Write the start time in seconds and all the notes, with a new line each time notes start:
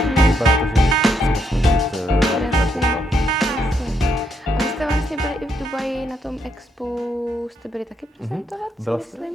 0.02 A1, muted clean electric guitar stroke
0.16 A1 D#4 G4 A4 G5, kick, open hi-hat, tambourine
0.32 muted clean electric guitar stroke, tambourine
0.45 D#4 G4 A4 G5, kick, closed hi-hat, tambourine
0.62 F1, muted clean electric guitar stroke
0.75 F1 D#4 G4 A4 G5, kick, open hi-hat, tambourine
0.91 D#4, muted clean electric guitar stroke, tambourine
1.04 F1, muted clean electric guitar stroke, snare, clap, closed hi-hat, tambourine
1.20 F1 D#4 G4 A4 G5
1.35 muted clean electric guitar stroke, open hi-hat, tambourine
1.51 E1, muted clean electric guitar stroke
1.64 F1 D#4 G4 A4 F5, kick, closed hi-hat, tambourine
1.79 closed hi-hat, tambourine
1.93 muted clean electric guitar stroke, closed hi-hat, tambourine
2.09 G#1 D#4 G4 A4 F5
2.22 D#4 G4 A4 F5, snare, clap, closed hi-hat, tambourine
2.38 A1, muted clean electric guitar stroke
2.51 A1 D#4 G4 A4 G5, kick, open hi-hat, tambourine
2.69 muted clean electric guitar stroke, closed hi-hat, tambourine
2.82 D#4 G4 A4 G5, kick, closed hi-hat, tambourine
2.98 F1, muted clean electric guitar stroke
3.12 F1 D#4 G4 A4 G5, kick, open hi-hat, tambourine
3.28 D#4, muted clean electric guitar stroke
3.41 F1, muted clean electric guitar stroke, snare, clap, closed hi-hat, tambourine
3.57 F1 D#4 G4 A4 G5
3.71 muted clean electric guitar stroke, kick, open hi-hat, tambourine
3.87 E1, muted clean electric guitar stroke, tambourine
4.01 F1 D#4 G4 A4 F5, kick, closed hi-hat, tambourine
4.17 closed hi-hat, tambourine
4.31 muted clean electric guitar stroke, closed hi-hat, tambourine
4.46 G#1 D#4 G4 A4 F5
4.60 D#4 G4 A4 F5, snare, clap, closed hi-hat, tambourine
4.75 A1, muted clean electric guitar stroke
4.89 A1 D#4 G4 A4 G5, kick, open hi-hat, tambourine
5.06 muted clean electric guitar stroke, closed hi-hat, tambourine
5.18 D#4 G4 A4 G5, kick, closed hi-hat, tambourine
5.35 F1, muted clean electric guitar stroke
5.49 F1 D#4 G4 A4 G5, kick, open hi-hat, tambourine
5.65 D#4, muted clean electric guitar stroke
5.79 F1, muted clean electric guitar stroke, snare, clap, closed hi-hat, tambourine
5.94 F1 D#4 G4 A4 G5
6.09 muted clean electric guitar stroke, open hi-hat, tambourine
6.24 A1, muted clean electric guitar stroke, tambourine
6.38 A#1 D4 G#4 C5 F5, kick, closed hi-hat, tambourine
6.54 tambourine
6.68 muted clean electric guitar stroke, open hi-hat, tambourine
6.83 C2 D4 G#4 C5 F5
6.97 D4 G#4 C5 F5, snare, clap, closed hi-hat, tambourine
7.13 D2, muted clean electric guitar stroke
7.26 D2 D4 G#4 C5 G5, kick, open hi-hat, tambourine
7.43 muted clean electric guitar stroke
7.55 D4 G#4 C5 G5, kick, snare, tambourine
7.72 A#1, muted clean electric guitar stroke, snare
7.86 A#1 D4 G#4 C5 G5, tambourine
8.01 D4, muted clean electric guitar stroke, high tom
8.16 A#1, muted clean electric guitar stroke, mid tom, tambourine
8.32 A#1 D4 G#4 C5 G5
8.45 muted clean electric guitar stroke, floor tom, tambourine
8.60 A1, muted clean electric guitar stroke, floor tom, tambourine